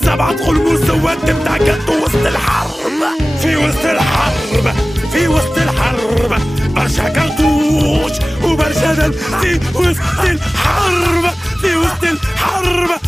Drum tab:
CC |------|------|x-----|------|
HH |xxxxxx|------|-xxxxx|xxxxxx|
SD |---o--|o-o---|---o--|---o--|
BD |o-o---|o-o---|o-o---|o-o---|

CC |------|------|x-----|------|
HH |xxxxxx|xxxxxx|------|------|
SD |---o--|---o--|------|------|
BD |o-o---|o-o---|o-----|------|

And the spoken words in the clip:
سبعة خلمول سواد متاع جاتو وسط الحرب. في وسط الحرب في وسط الحرب. برشا كرتوش وبرشا دم في وسط الحرب. في وسط الحرب